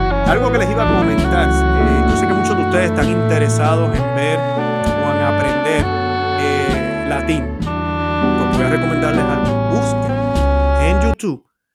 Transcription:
0.00 0.24 F#1 medium
0.00 3.90 E3 medium
0.00 0.88 F#3 medium
0.00 0.89 A3 medium
0.00 0.89 C#4 medium
0.00 0.90 E4 medium
0.00 2.05 E4 medium
0.00 0.13 F#4 medium
0.00 3.91 F#4 medium
0.00 2.06 C#5 medium
0.11 0.36 C#4 medium
0.26 1.15 A1 medium
0.26 brush sweep soft
0.26 snare soft
0.34 0.59 B3 medium
0.57 0.80 C#4 medium
0.78 1.04 D4 medium
0.87 1.15 F#3 medium
0.87 1.16 A3 medium
0.87 1.16 C#4 medium
0.87 1.16 E4 medium
0.87 kick medium
1.02 1.26 E4 medium
1.18 2.07 C#2 medium
1.18 snare medium
1.18 hi-hat pedal medium
1.25 2.74 F#4 medium
1.78 2.96 A#2 medium
1.78 2.96 A3 medium
1.78 2.96 D4 medium
1.78 2.96 E4 medium
2.09 2.99 F#2 medium
2.09 3.92 A3 medium
2.09 3.93 E4 medium
2.09 brush sweep soft
2.09 snare soft
2.77 4.00 A3 medium
3.01 3.91 A2 medium
3.01 snare medium
3.01 hi-hat pedal medium
3.64 snare soft
3.93 4.83 B2 medium
3.93 9.40 D3 medium
3.93 7.57 B3 medium
3.93 7.57 A4 medium
3.93 7.58 C#5 medium
3.93 brush sweep soft
3.93 snare soft
3.99 4.61 C#4 medium
4.55 5.72 A3 medium
4.55 5.72 D4 soft
4.55 5.84 D4 medium
4.55 5.73 F#4 medium
4.55 5.72 C#5 soft
4.86 5.43 G2 medium
4.86 snare medium
4.86 hi-hat pedal soft
5.47 muted upright bass stroke soft
5.47 snare soft
5.78 6.67 F#2 medium
5.78 brush sweep soft
5.78 snare soft
5.82 6.76 F#4 medium
6.69 7.58 D2 medium
6.69 snare medium
6.69 hi-hat pedal soft
6.74 7.45 E4 medium
7.31 snare soft
7.60 8.49 E2 medium
7.60 9.42 G3 medium
7.60 9.42 E4 medium
7.60 9.43 F#4 medium
7.60 brush sweep soft
7.60 snare soft
7.67 8.59 D4 medium
8.21 8.49 G3 medium
8.21 8.50 B3 medium
8.21 8.50 D4 medium
8.21 8.50 F#4 medium
8.52 9.41 B1 medium
8.52 snare medium
8.52 hi-hat pedal medium
8.57 9.19 E4 medium
9.13 10.29 G3 medium
9.13 10.30 B3 soft
9.13 10.30 F#4 medium
9.13 10.30 C#5 soft
9.13 snare soft
9.17 9.50 D4 medium
9.43 10.32 A1 medium
9.43 11.14 B3 medium
9.43 11.14 C#4 medium
9.43 brush sweep soft
9.43 snare soft
9.49 10.07 C#4 medium
10.09 11.14 C#4 medium
10.35 11.14 C#2 medium
10.35 snare medium
10.35 hi-hat pedal soft

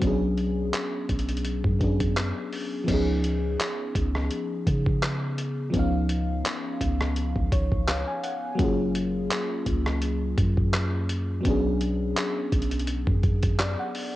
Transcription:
0.00 0.71 B1 loud
0.00 1.75 F#3 medium
0.00 1.76 B3 medium
0.00 1.77 C#4 medium
0.00 kick loud
0.00 closed hi-hat medium
0.05 1.79 D4 medium
0.05 1.80 G#4 medium
0.37 closed hi-hat medium
0.73 clap loud
0.73 closed hi-hat medium
1.09 1.62 B1 loud
1.09 kick loud
1.09 closed hi-hat medium
1.19 closed hi-hat medium
1.29 closed hi-hat medium
1.37 closed hi-hat medium
1.45 closed hi-hat medium
1.64 2.33 F#2 loud
1.64 kick medium
1.79 2.87 F#3 medium
1.79 2.85 B3 medium
1.79 2.87 C#4 soft
1.79 2.89 D4 medium
1.79 kick loud
1.79 closed hi-hat soft
1.84 2.89 G#4 medium
2.00 kick loud
2.00 closed hi-hat medium
2.17 cross-stick medium
2.17 clap loud
2.17 closed hi-hat medium
2.53 open hi-hat medium
2.84 5.68 F3 medium
2.84 5.69 B3 medium
2.84 kick loud
2.88 3.57 C#2 loud
2.88 5.70 C#4 medium
2.88 5.71 D#4 medium
2.88 closed hi-hat medium
2.88 crash loud
2.94 5.72 G#4 medium
3.24 closed hi-hat medium
3.60 clap loud
3.60 closed hi-hat medium
3.95 4.30 C#2 loud
3.95 kick loud
3.95 closed hi-hat medium
4.15 cross-stick medium
4.31 closed hi-hat medium
4.67 5.70 C#3 loud
4.67 kick loud
4.67 closed hi-hat medium
4.86 kick loud
5.03 cross-stick medium
5.03 clap loud
5.03 closed hi-hat medium
5.38 closed hi-hat medium
5.70 8.54 F3 medium
5.70 8.55 B3 medium
5.70 kick loud
5.70 closed hi-hat medium
5.74 6.42 C#2 loud
5.74 8.56 C#4 medium
5.74 8.57 D#4 medium
5.79 7.87 F5 medium
6.09 closed hi-hat medium
6.45 clap loud
6.45 closed hi-hat medium
6.81 7.34 C#2 loud
6.81 kick medium
6.81 closed hi-hat medium
7.01 cross-stick medium
7.16 closed hi-hat medium
7.36 8.04 C#2 loud
7.36 kick loud
7.52 7.86 C#5 medium
7.52 kick loud
7.52 closed hi-hat medium
7.72 kick loud
7.88 8.06 F5 medium
7.88 cross-stick medium
7.88 clap loud
7.88 closed hi-hat medium
8.07 8.23 G#5 medium
8.23 8.57 F#5 medium
8.23 closed hi-hat medium
8.55 11.39 F#3 medium
8.55 11.40 A#3 medium
8.59 9.28 F#1 loud
8.59 11.41 C#4 medium
8.59 11.42 F4 medium
8.59 kick loud
8.59 closed hi-hat medium
8.64 11.43 G#4 medium
8.95 closed hi-hat medium
9.31 clap loud
9.31 closed hi-hat medium
9.66 10.35 C#2 loud
9.66 kick loud
9.66 closed hi-hat medium
9.86 cross-stick medium
10.02 closed hi-hat medium
10.38 11.41 F#2 loud
10.38 kick loud
10.38 closed hi-hat medium
10.57 kick loud
10.73 cross-stick medium
10.73 clap loud
10.73 closed hi-hat medium
11.09 closed hi-hat medium
11.41 14.15 F#3 medium
11.41 14.15 B3 medium
11.45 12.14 B1 loud
11.45 14.15 C#4 medium
11.45 14.15 D4 medium
11.45 kick loud
11.45 closed hi-hat medium
11.50 14.15 G#4 medium
11.81 closed hi-hat medium
12.17 clap loud
12.17 closed hi-hat medium
12.52 13.05 B1 loud
12.52 kick loud
12.52 closed hi-hat medium
12.62 closed hi-hat medium
12.71 closed hi-hat medium
12.80 closed hi-hat medium
12.87 closed hi-hat medium
13.07 13.76 F#2 loud
13.07 kick loud
13.23 kick loud
13.23 closed hi-hat soft
13.43 kick loud
13.43 closed hi-hat medium
13.59 13.78 D5 medium
13.59 cross-stick medium
13.59 clap loud
13.59 closed hi-hat medium
13.79 14.15 F#5 medium
13.95 open hi-hat medium

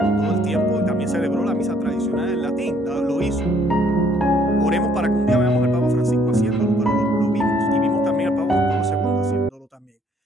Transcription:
0.00 3.14 G#2 soft
0.00 0.54 F5 medium
0.29 0.70 F#3 soft
0.54 0.96 A#3 soft
0.54 2.65 D#5 medium
0.81 1.23 F#3 soft
1.07 1.49 C#4 soft
1.34 1.75 A#3 soft
1.60 2.01 A#4 soft
1.86 2.28 A#3 soft
2.13 2.55 A#4 soft
2.40 2.82 C#4 soft
2.67 3.09 A#4 soft
2.94 3.19 C#4 soft
3.20 5.24 C#2 soft
3.45 3.85 F3 soft
3.70 4.11 G#3 soft
3.70 4.21 A#5 medium
3.96 4.37 F3 soft
4.21 4.63 C#4 soft
4.21 5.27 G#5 medium
4.48 4.90 G#3 soft
4.76 5.18 C5 soft
5.01 5.28 G#3 soft
5.28 6.30 B2 soft
5.28 6.33 D#5 medium
5.55 5.97 B3 soft
5.81 6.22 D#4 soft
6.08 6.33 B3 soft
6.33 8.44 A2 medium
6.59 7.01 G#3 soft
6.86 7.28 C#4 soft
6.86 7.39 B5 medium
7.12 7.55 G#3 soft
7.40 7.83 E4 soft
7.40 8.48 A5 medium
7.68 8.11 C#4 soft
7.96 8.38 C#5 soft
8.22 8.48 C#4 soft
8.50 9.49 G2 soft
8.50 9.49 F#5 medium
8.77 9.20 G3 soft
9.04 9.48 B3 soft
9.31 9.49 G3 soft

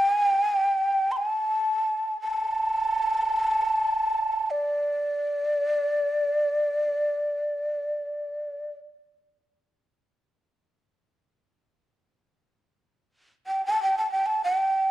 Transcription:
0.00 0.11 G5 loud
0.11 0.26 G#5 loud
0.26 0.41 G5 loud
0.41 0.55 G#5 loud
0.55 1.13 G5 loud
1.11 1.18 C6 medium
1.17 2.20 A5 medium
2.21 4.52 A5 medium
4.51 8.70 D5 medium
13.47 13.65 G5 medium
13.66 13.81 A5 medium
13.83 13.96 G5 medium
13.98 14.10 A5 medium
14.12 14.28 G5 medium
14.26 14.42 A5 medium
14.44 14.90 G5 medium

